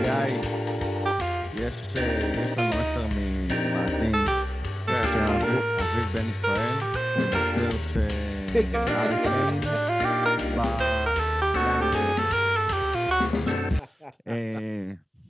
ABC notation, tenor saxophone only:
X:1
M:4/4
L:1/8
Q:"Swing" 1/4=157
K:Gm
V:1 name="Tenor saxophone"
z4 z G F z | z4 z F E z | z4 z A G z | z A G F B2 A z |
z B A G c2 B z | z4 z B, D F | G B, D F G B z2 | c B A G ^F G _A =A |
B A G F ^F z3 |]